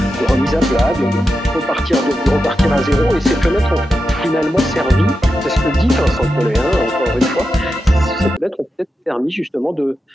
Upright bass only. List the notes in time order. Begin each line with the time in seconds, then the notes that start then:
0.29 G2
0.47 G1
0.95 G2
1.79 D2
2.11 muted upright bass stroke
2.26 G1
2.59 G1
2.93 A#1
3.10 G1
3.58 D2
4.41 muted upright bass stroke
4.57 F1
4.75 muted upright bass stroke
4.90 G2
5.08 muted upright bass stroke
5.24 D2
5.41 muted upright bass stroke
5.57 D3
5.74 D2
6.22 D3
7.06 A1
7.39 muted upright bass stroke
7.55 D2
7.87 D2
8.20 F2